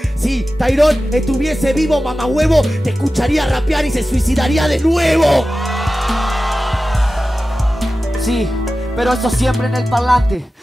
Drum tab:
CC |------------------------------------------------|------------------------------------------------|------------------------------------------------|------------------------------------------------|
HH |x-----------x-----x-----x-----x--x--x-----------|x-----------x-----x-----x-----x--x--x-----------|x-----------x-----x-----x-----x--x--x-----------|x-----------x-----x-x-x-x-----x-----x-----------|
SD |------------------------o-----------------------|------------------------o-----------------------|------------------------o-----------------------|------------------------o-----------------------|
BD |o-----------------o-----------------------------|------------------o-----------------------o-----|o-----------------o-----------------------------|------------------o-----------------------o-----|

CC |x-----------------------------------------------|------------------------------------------------|
HH |x-----------x-----x-----x-----x--x--x-----------|x-----------x-----x-----x-----x--x--x-----------|
SD |------------------------o--------r--------------|------------------r-----o-----------------------|
BD |o-----------------o-----------------------------|------------------o-----------------------o-----|